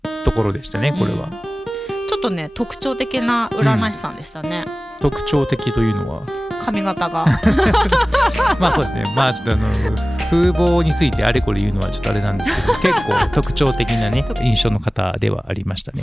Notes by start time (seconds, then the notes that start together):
0.05 D#4
0.74 D4
0.97 D#4
1.32 F4
1.44 G4
1.66 A#4
1.89 G4
2.59 F4
2.82 G4
3.17 D#4
3.28 F4
3.51 G4
3.74 F4
4.44 D#4
4.66 F4
5.01 G4
5.12 G#4
5.36 C5
5.59 G#4
6.28 G4
6.51 F4
6.74 D#4
6.97 F4
7.43 C2 C3 G3 A#3 D#4 D#5, kick, closed hi-hat
7.66 A#1, kick, closed hi-hat
7.89 closed hi-hat
8.13 D5, closed hi-hat
8.36 D#5, clap, closed hi-hat
8.70 F5
8.82 G5, closed hi-hat
9.05 A#5, closed hi-hat
9.28 G5, closed hi-hat
9.51 C2, kick, closed hi-hat
9.74 closed hi-hat
9.97 F5, closed hi-hat
10.20 G5, clap, closed hi-hat
10.43 C2, kick
10.55 D#5
10.67 F5, closed hi-hat
10.89 G5, closed hi-hat
11.13 F1 F3 G#3 F5, kick, closed hi-hat
11.35 F1, kick, closed hi-hat
11.59 closed hi-hat
11.82 D#5, closed hi-hat
12.05 F5, clap, closed hi-hat
12.40 G5
12.51 G#5, closed hi-hat
12.74 C6, closed hi-hat
12.97 F4 G#5, closed hi-hat
13.20 F1, kick, closed hi-hat
13.43 closed hi-hat
13.66 G5, closed hi-hat
13.89 F5, clap, closed hi-hat
14.13 F1 D#5, kick
14.36 F5, closed hi-hat
14.59 closed hi-hat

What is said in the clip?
ところでしたね、これは。うんちょっっとね特徴的な占い師さんでしたね、特徴的というのは？髪型が。まあそうですね。まあちょっとあの風貌についてあれこれ言うのはちょっとあれなんですけど 結構特徴的なね印象の方ではありましたね。